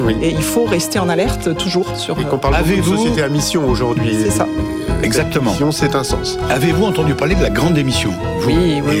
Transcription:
0.03 G#1 G#2 D#4 C5 D#5 G#5, taiko
0.35 G#1 G#2 C5 G#5
0.65 G#1 G#2 C5 G#5
0.95 G#1 G#2 G4 C5 G5 G#5
1.25 G#1 G#2 F4 C5 F5 G#5, taiko
1.56 G#1 G#2 C5 G#5
1.86 G#1 G#2 C5 G#5
2.16 G#1 G#2 C5 G#5
2.46 G#1 G#2 D#4 C5 D#5 G#5, taiko
2.76 G#1 G#2 C5 G#5
3.07 G#1 G#2 D#4 C5 D#5 G#5
3.38 G#1 G#2 C5 G#5
3.53 D4 D5
3.67 G#1 G#2 D#4 C5 D#5 G#5, taiko
3.98 G#1 G#2 C5 G#5, taiko mid
4.28 G#1 G#2 C5 G#5, taiko low-mid
4.58 G#1 G#2 C5 G#5, taiko low
4.88 E1 E2 E4 B4 E5 G#5, taiko
5.18 E1 E2 B4 E5 G#5
5.48 E1 E2 B4 E5 G#5
5.79 E1 E2 G#4 B4 E5 G#5
6.08 E1 E2 F#4 B4 E5 F#5 G#5, taiko
6.39 E1 E2 B4 E5 G#5
6.70 E1 E2 B4 E5 G#5
7.00 E1 E2 B4 E5 G#5
7.31 E1 E2 E4 B4 E5 G#5, taiko
7.62 E1 E2 B4 E5 G#5
7.91 E1 E2 B4 E5 G#5
8.22 E1 E2 A#4 B4 E5 G#5 A#5
8.52 E1 E2 G#4 B4 E5 G#5, taiko
8.82 E1 E2 B4 E5 G#5

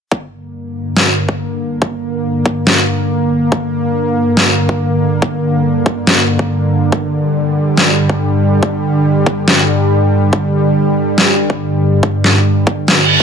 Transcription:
0.12 G2 D3 A#3, kick
0.97 snare
1.29 kick
1.82 kick
2.46 kick
2.67 snare
3.52 kick
4.37 snare
4.69 kick
5.22 kick
5.86 kick
6.07 snare
6.39 kick
6.92 G3, kick
7.78 snare
8.09 kick
8.63 kick
9.26 kick
9.48 snare
10.33 kick
11.18 snare
11.50 kick
12.03 kick
12.24 snare
12.67 kick
12.88 snare, reverse cymbal

